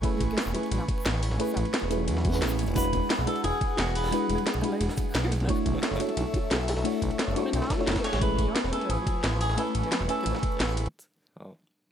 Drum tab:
RD |x---x---x---x-x-x---x---x-------|x---x-x-x---x---x---x---x---x-x-|x---x---x---x-x-x---x---x-------|x---x-x-x---x---x---x---x---x-x-|
HH |x---x---x---o---x---x---x---o---|x---x---x---o---x---x---x---o---|x---x---x---o---x---x---x---o---|x---x---x---o---x---x---x---o---|
SD |--------o-o-------------o-----o-|--------o---------o-----o-------|--------o-o-------------o-----o-|--------o---------o-----o-------|
BD |o---o---------------o-----------|--------------------o-----------|o---o---------------o-----------|--------------------o-----------|

RD |x---x---x---x-x-x---x---x-------|x---x-x-x---x---x---x---xxx-x-x-|x---x---x---x-x-x---x---x-------|x---x-x-x---x---x---x---x---x-x-|
HH |x---x---x---o---x---x---x---o---|x---x---x---o---x---x---x---o---|x---x---x---o---x---x---x---o---|x---x---x---o---x---x---x---o---|
SD |--------o-o-------------o-----o-|--------o---------o-o-o-ooo-o-o-|--------o-o-------------o-----o-|--------o---------o-----o-------|
BD |o---o---------------o-----------|----o---------------o-----o-----|o---o---------------o-----------|--------------------o-----------|